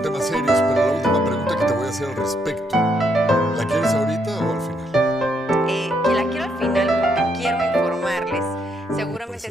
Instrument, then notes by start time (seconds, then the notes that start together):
grand piano
Already playing: G3 D5
0.05 G4
0.20 D4 D5
0.34 B3 B5
0.48 G2 G3 B3 B4 E5
0.76 D5
1.04 F#2 A3 D4 A4 B4
1.47 C5
1.60 G2 D5
2.17 G3 D4 B4
2.73 A2 E3 C4 A4 F#5
3.00 E5
3.15 D5
3.29 G#2 E3 B3 B4 C5
3.71 D5
3.83 A2 E5
4.40 E3 C4 A4
4.94 C3 D5
5.21 C5
5.49 E3 C4 G4 A4
5.91 B4
6.04 E2 G3 C4 G4 C5
6.61 E2 G3 C4 A#4
6.75 D5
6.88 E5
7.03 F5
7.17 F2 G5
7.45 F5
7.60 E5
7.74 F3 C4 A4 D5
8.03 C5
8.17 A4
8.31 G2 B4
8.89 D3 G3 G4